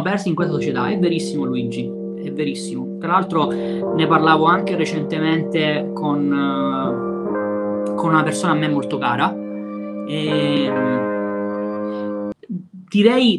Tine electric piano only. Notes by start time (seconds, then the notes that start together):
0.40 G3
0.44 F4
0.50 A#4
3.42 G3 F4
3.47 A#4
3.82 G3
3.87 F4
3.91 A#4
6.84 G3 F4
6.89 A#4
7.25 G#3
7.30 D#4
7.35 C5
10.27 G#3 D#4
10.32 C5
10.67 G#3
10.71 D#4
10.76 C5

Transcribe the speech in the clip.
perse in questa società. È verissimo, Luigi. È verissimo. Tra l'altro, ne parlavo anche recentemente con, uh, con una persona a me molto cara. E, ehm, direi,